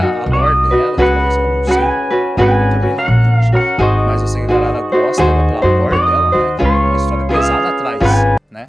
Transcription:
0.00 0.72 D#4 soft
0.00 0.72 F#4 soft
0.00 0.26 A#4 medium
0.00 0.32 F#5 medium
0.26 0.72 C2 medium
0.32 0.96 F#4 medium
0.32 1.02 D#5 medium
0.71 0.98 D#4 soft
0.71 0.98 F#4 soft
0.71 0.98 B4 medium
0.97 1.89 C#2 medium
0.97 1.67 C#4 medium
0.97 1.68 F#4 medium
0.97 1.67 G#4 medium
0.97 1.69 B4 medium
1.02 1.66 B4 medium
1.02 1.71 F#5 loud
1.67 2.11 C#4 medium
1.67 2.11 F#4 medium
1.67 2.11 G#4 medium
1.67 2.09 B4 medium
1.67 2.36 B4 medium
1.71 2.42 G#5 loud
2.11 2.37 C#4 soft
2.11 2.38 F#4 soft
2.11 2.38 B4 soft
2.37 2.83 G#1 loud
2.37 2.82 C#4 medium
2.37 2.81 F#4 medium
2.37 2.82 G#4 medium
2.37 2.82 B4 medium
2.42 2.93 B4 medium
2.42 2.98 G#5 loud
2.82 3.52 C#4 soft
2.82 3.52 F#4 soft
2.98 3.50 A#4 medium
2.98 3.36 F#5 medium
3.08 3.54 A#1 medium
3.36 3.50 F5 medium
3.52 3.79 C#4 soft
3.52 3.78 F#4 soft
3.52 3.78 A#4 medium
3.56 3.82 F#5 medium
3.78 4.70 G#1 medium
3.78 4.48 D#4 medium
3.78 4.49 F#4 medium
3.78 4.48 G#4 medium
3.78 4.49 C5 medium
3.82 5.87 F#4 medium
3.82 5.92 D#5 medium
4.48 4.93 D#4 medium
4.48 4.92 F#4 medium
4.48 4.92 G#4 medium
4.48 4.91 C5 medium
4.92 5.17 D#4 soft
4.92 5.18 F#4 soft
4.92 5.18 C5 soft
5.18 5.47 D#2 medium
5.18 5.62 D#4 medium
5.18 5.62 F#4 medium
5.18 5.62 G#4 medium
5.18 5.61 C5 medium
5.62 5.87 F#2 medium
5.62 6.33 D#4 soft
5.62 6.32 F#4 medium
5.62 6.31 C5 medium
5.91 6.29 F2 medium
5.91 6.57 F#4 medium
5.91 6.63 D#5 medium
6.32 6.58 D#2 medium
6.32 6.59 D#4 soft
6.32 6.59 F#4 soft
6.32 6.59 C5 soft
6.59 7.52 C#2 medium
6.59 7.30 C#4 medium
6.59 7.30 F4 medium
6.59 7.28 G#4 medium
6.59 7.30 B4 medium
6.64 7.28 F4 medium
6.64 7.29 C#5 medium
7.29 8.00 C#4 medium
7.29 8.01 F4 medium
7.29 7.99 G#4 medium
7.29 8.00 B4 medium
7.34 7.98 G#4 medium
7.34 7.99 F5 medium
8.00 8.38 G#1 medium
8.00 8.38 C#4 medium
8.00 8.38 F4 medium
8.00 8.38 G#4 medium
8.00 8.38 B4 medium
8.05 8.38 B4 medium
8.05 8.38 G#5 medium

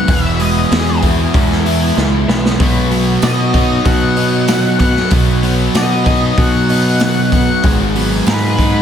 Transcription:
0.00 0.39 B3 medium
0.00 0.10 F#5 medium
0.07 0.64 E1 medium
0.07 1.00 E2 medium
0.07 1.66 E2 medium
0.07 1.01 B2 medium
0.07 1.66 E3 medium
0.07 1.01 E3 loud
0.07 kick loud
0.07 open hi-hat medium
0.11 0.41 E5 medium
0.39 1.34 G#3 medium
0.39 2.29 B3 medium
0.39 1.00 D#5 medium
0.39 open hi-hat medium
0.71 1.27 E2 medium
0.71 1.65 B3 medium
0.71 2.28 G#4 medium
0.71 snare loud
0.71 open hi-hat medium
1.02 2.59 E2 medium
1.02 2.58 B2 medium
1.02 2.58 E3 medium
1.02 1.65 E4 medium
1.02 kick medium
1.02 open hi-hat medium
1.34 1.90 E2 medium
1.34 1.96 E3 medium
1.34 1.96 G#3 medium
1.34 kick loud
1.34 open hi-hat medium
1.52 snare soft
1.65 2.28 B3 medium
1.65 2.60 E4 medium
1.65 open hi-hat medium
1.97 2.25 C#2 medium
1.97 2.60 E3 medium
1.97 2.60 G#3 medium
1.97 snare medium
2.28 2.57 B1 medium
2.28 2.91 B3 medium
2.28 snare medium
2.46 snare medium
2.59 3.16 B1 medium
2.59 3.56 B2 medium
2.59 4.18 B2 medium
2.59 3.55 F#3 loud
2.59 3.53 B3 medium
2.59 kick loud
2.59 open hi-hat medium
2.91 3.85 F#3 medium
2.91 4.79 B3 medium
2.91 open hi-hat medium
3.22 3.79 B2 loud
3.22 4.17 B3 medium
3.22 5.75 F#4 medium
3.22 3.82 D#5 medium
3.22 snare loud
3.22 open hi-hat medium
3.22 tambourine medium
3.53 5.09 B2 medium
3.53 5.12 F#3 medium
3.53 5.13 B3 medium
3.53 4.17 D#4 medium
3.53 kick medium
3.53 open hi-hat medium
3.85 4.98 B2 medium
3.85 4.48 F#3 medium
3.85 4.79 F#5 loud
3.85 kick loud
3.85 open hi-hat medium
4.17 4.79 B3 medium
4.17 6.06 D#4 medium
4.17 open hi-hat medium
4.48 6.38 F#3 medium
4.48 snare loud
4.48 open hi-hat medium
4.48 tambourine loud
4.79 5.44 B3 medium
4.79 5.10 F#5 medium
4.79 kick medium
4.79 open hi-hat medium
4.96 snare soft
5.10 5.68 B1 medium
5.10 6.04 B2 medium
5.10 6.69 B2 medium
5.10 6.05 F#3 medium
5.10 6.04 B3 loud
5.10 kick loud
5.10 open hi-hat medium
5.42 6.36 F#3 medium
5.42 7.33 B3 medium
5.42 open hi-hat medium
5.75 6.31 B2 medium
5.75 6.70 B3 medium
5.75 7.33 F#4 medium
5.75 6.41 D#5 medium
5.75 snare loud
5.75 open hi-hat medium
5.75 tambourine medium
6.04 7.63 B2 medium
6.04 7.62 F#3 medium
6.04 8.82 B3 medium
6.04 6.69 D#4 medium
6.04 kick medium
6.04 open hi-hat medium
6.38 7.50 B2 medium
6.38 7.01 F#3 medium
6.38 7.31 F#5 loud
6.38 kick loud
6.38 open hi-hat medium
6.69 7.32 B3 medium
6.69 7.64 D#4 medium
6.69 open hi-hat medium
7.00 7.64 F#3 medium
7.00 snare loud
7.00 open hi-hat medium
7.00 tambourine medium
7.32 7.95 B3 medium
7.32 7.62 F#5 medium
7.32 kick loud
7.32 open hi-hat medium
7.62 8.20 G#1 medium
7.62 8.56 G#2 medium
7.62 8.82 G#2 medium
7.62 8.57 D#3 medium
7.62 8.57 G#3 loud
7.62 kick loud
7.62 open hi-hat medium
7.95 8.82 F#3 medium
7.95 8.82 B3 medium
7.95 open hi-hat medium
8.26 8.82 G#2 medium
8.26 8.82 B3 medium
8.26 8.82 G#4 medium
8.26 8.82 B4 medium
8.26 snare loud
8.26 open hi-hat medium
8.26 tambourine medium
8.57 8.82 G#2 medium
8.57 8.82 D#3 medium
8.57 8.82 G#3 medium
8.57 8.82 D#4 medium
8.57 kick medium
8.57 open hi-hat medium

